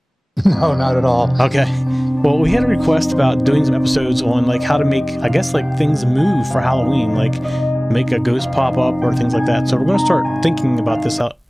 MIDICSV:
0, 0, Header, 1, 2, 480
1, 0, Start_track
1, 0, Tempo, 686499
1, 361, Time_signature, 6, 3, 24, 8
1, 840, Tempo, 634249
1, 2280, Tempo, 685714
1, 2760, Tempo, 738007
1, 3240, Tempo, 666667
1, 4200, Tempo, 626305
1, 8293, End_track
2, 0, Start_track
2, 0, Title_t, "Harp"
2, 0, Program_c, 0, 46
2, 361, Note_on_c, 0, 41, 48
2, 595, Note_on_c, 0, 62, 43
2, 843, Note_on_c, 0, 48, 39
2, 1080, Note_off_c, 0, 62, 0
2, 1090, Note_on_c, 0, 62, 48
2, 1340, Note_on_c, 0, 60, 48
2, 1566, Note_off_c, 0, 62, 0
2, 1575, Note_on_c, 0, 62, 46
2, 1801, Note_off_c, 0, 41, 0
2, 1810, Note_on_c, 0, 41, 60
2, 1824, Note_off_c, 0, 48, 0
2, 1825, Note_off_c, 0, 62, 0
2, 2045, Note_on_c, 0, 63, 53
2, 2285, Note_on_c, 0, 72, 67
2, 2289, Note_on_c, 0, 48, 46
2, 2512, Note_off_c, 0, 63, 0
2, 2519, Note_on_c, 0, 63, 55
2, 2523, Note_on_c, 0, 74, 79
2, 2755, Note_off_c, 0, 60, 0
2, 2763, Note_on_c, 0, 60, 49
2, 2998, Note_off_c, 0, 63, 0
2, 3006, Note_on_c, 0, 63, 43
2, 3230, Note_off_c, 0, 41, 0
2, 3236, Note_on_c, 0, 41, 45
2, 3241, Note_on_c, 0, 75, 64
2, 3264, Note_off_c, 0, 48, 0
2, 3487, Note_on_c, 0, 67, 41
2, 3737, Note_on_c, 0, 48, 37
2, 3739, Note_on_c, 0, 77, 62
2, 3758, Note_off_c, 0, 74, 0
2, 3969, Note_off_c, 0, 67, 0
2, 3977, Note_on_c, 0, 67, 44
2, 3977, Note_on_c, 0, 79, 73
2, 4207, Note_on_c, 0, 56, 41
2, 4441, Note_off_c, 0, 67, 0
2, 4446, Note_on_c, 0, 80, 65
2, 4450, Note_on_c, 0, 67, 36
2, 4682, Note_off_c, 0, 77, 0
2, 4683, Note_off_c, 0, 41, 0
2, 4689, Note_on_c, 0, 41, 47
2, 4694, Note_on_c, 0, 77, 64
2, 4711, Note_off_c, 0, 67, 0
2, 4712, Note_off_c, 0, 79, 0
2, 4713, Note_off_c, 0, 48, 0
2, 4924, Note_off_c, 0, 63, 0
2, 4933, Note_on_c, 0, 63, 45
2, 5081, Note_off_c, 0, 72, 0
2, 5172, Note_on_c, 0, 48, 40
2, 5177, Note_on_c, 0, 74, 62
2, 5400, Note_off_c, 0, 75, 0
2, 5402, Note_off_c, 0, 63, 0
2, 5409, Note_on_c, 0, 63, 45
2, 5412, Note_on_c, 0, 75, 62
2, 5580, Note_off_c, 0, 74, 0
2, 5605, Note_off_c, 0, 60, 0
2, 5635, Note_off_c, 0, 56, 0
2, 5644, Note_on_c, 0, 56, 42
2, 5879, Note_off_c, 0, 63, 0
2, 5888, Note_on_c, 0, 63, 44
2, 6122, Note_off_c, 0, 41, 0
2, 6125, Note_off_c, 0, 77, 0
2, 6129, Note_on_c, 0, 41, 53
2, 6137, Note_on_c, 0, 77, 65
2, 6155, Note_off_c, 0, 48, 0
2, 6371, Note_off_c, 0, 63, 0
2, 6380, Note_on_c, 0, 63, 44
2, 6617, Note_on_c, 0, 48, 40
2, 6619, Note_on_c, 0, 79, 67
2, 6848, Note_off_c, 0, 63, 0
2, 6848, Note_off_c, 0, 80, 0
2, 6855, Note_on_c, 0, 63, 51
2, 6859, Note_on_c, 0, 80, 83
2, 7017, Note_off_c, 0, 79, 0
2, 7084, Note_off_c, 0, 56, 0
2, 7093, Note_on_c, 0, 56, 49
2, 7314, Note_off_c, 0, 63, 0
2, 7321, Note_on_c, 0, 63, 47
2, 7324, Note_on_c, 0, 82, 79
2, 7550, Note_off_c, 0, 80, 0
2, 7556, Note_on_c, 0, 32, 56
2, 7561, Note_on_c, 0, 80, 75
2, 7581, Note_off_c, 0, 41, 0
2, 7583, Note_off_c, 0, 77, 0
2, 7585, Note_off_c, 0, 48, 0
2, 7731, Note_off_c, 0, 82, 0
2, 7795, Note_off_c, 0, 63, 0
2, 7804, Note_on_c, 0, 63, 48
2, 8044, Note_on_c, 0, 39, 45
2, 8048, Note_on_c, 0, 77, 75
2, 8263, Note_off_c, 0, 63, 0
2, 8268, Note_off_c, 0, 75, 0
2, 8293, Note_off_c, 0, 32, 0
2, 8293, Note_off_c, 0, 39, 0
2, 8293, Note_off_c, 0, 56, 0
2, 8293, Note_off_c, 0, 77, 0
2, 8293, Note_off_c, 0, 80, 0
2, 8293, End_track
0, 0, End_of_file